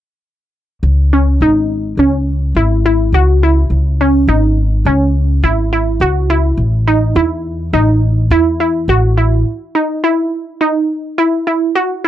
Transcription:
0.83 C#2
1.13 C#4
1.41 G#1 D#4
1.97 C#2 C#4
2.55 G#1 E4
2.86 E4
3.12 C#2 F#4
3.43 E4
3.70 C#2
4.01 C#4
4.28 G#1 D#4
4.85 C#2 C#4
5.43 G#1 E4
5.73 E4
6.00 C#2 F#4
6.30 E4
6.57 A1
6.88 D#4
7.15 E2 E4
7.73 A1 D#4
8.30 E2 E4
8.60 E4
8.88 A1 F#4
9.17 E4
9.75 D#4
10.04 E4
10.61 D#4
11.18 E4
11.47 E4
11.75 F#4

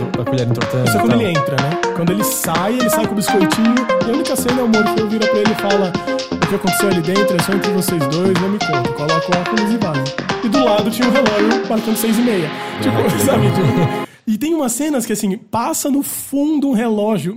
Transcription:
0.02 low conga
0.14 A#1 F4, kick
0.26 C#5, high conga
0.38 open hi-hat
0.51 A#2, low conga
0.62 C#5, kick, clap
0.75 high woodblock
0.86 A#1 F5, open hi-hat
0.99 F4, high woodblock
1.11 A#4, kick
1.23 A#1
1.35 C#5, open hi-hat
1.59 F1 F5, kick, clap
1.72 F4, finger snap
1.83 A#4, finger snap, open hi-hat, low conga
1.96 low conga
2.07 C2 D#4, kick
2.20 C5, high conga
2.32 open hi-hat
2.44 G1, finger snap, low conga
2.56 C5, kick, clap
2.68 high woodblock
2.80 C2 D#5, open hi-hat
2.92 D#4, high woodblock
3.04 G4, kick
3.17 C2
3.28 G5, clap, open hi-hat, high conga, low conga
3.41 D#4
3.52 C2 D#5, kick, clap
3.65 D#5, finger snap, high conga
3.77 C6, finger snap, open hi-hat
3.89 C5, low conga
4.01 F1 F4, kick, shekere
4.13 C5, high conga, shekere
4.25 open hi-hat, shekere
4.37 F2, low conga, shekere
4.49 G#4, kick, clap, shekere
4.62 high woodblock
4.73 F1 F5, open hi-hat, shekere
4.86 F4, high woodblock, shekere
4.97 G#4, kick, shekere
5.10 F1, shekere
5.21 C5, open hi-hat, shekere
5.34 shekere
5.46 C2 F5, kick, clap, shekere
5.59 F4, finger snap
5.70 G#4, finger snap, open hi-hat, low conga, shekere
5.83 low conga, shekere
5.95 F1 F4, kick, shekere
6.07 C5, high conga, shekere
6.19 open hi-hat, shekere
6.31 F2, low conga, shekere
6.43 G#4, kick, clap, shekere
6.55 high woodblock
6.67 F1 F5, open hi-hat, shekere
6.80 F4, high woodblock, shekere
6.91 G#4, kick, shekere
7.04 F1, shekere
7.15 C5, open hi-hat, high conga, low conga, shekere
7.28 shekere
7.39 C2 F5, kick, clap, shekere
7.52 F4, finger snap, high conga
7.64 G#4, finger snap, open hi-hat, shekere
7.76 low conga, shekere
7.88 A#1 F4, kick, shekere
8.01 C#5, high conga, shekere
8.12 open hi-hat, shekere
8.25 A#2, low conga, shekere
8.36 A#4, kick, clap, shekere
8.49 high woodblock
8.61 A#1 F5, open hi-hat, shekere
8.73 F4, high woodblock, shekere
8.85 A#4, kick, shekere
8.97 A#1, shekere
9.09 C#5, open hi-hat, shekere
9.21 shekere
9.32 F1 F5, kick, clap, shekere
9.46 F4, finger snap
9.57 A#4, finger snap, open hi-hat, low conga, shekere
9.70 low conga, shekere
9.81 C2 D#4, kick, shekere
9.94 C5, high conga, shekere
10.06 open hi-hat, shekere
10.18 G1, finger snap, low conga, shekere
10.29 G4, kick, clap, shekere
10.42 high woodblock, shekere
10.54 C2 D#5, open hi-hat, shekere
10.67 D#4, high woodblock, shekere
10.78 G4, kick, shekere
10.90 C2, shekere
11.02 C5, clap, open hi-hat, high conga, low conga, shekere
11.15 C5, shekere
11.26 G1 D#5, kick, clap, shekere
11.39 D#4, finger snap, high conga, shekere
11.51 G4, finger snap, open hi-hat, shekere
11.64 low conga, shekere
11.75 F1 C3 F3 G#3 F4 G#4, downlifter
13.69 F1

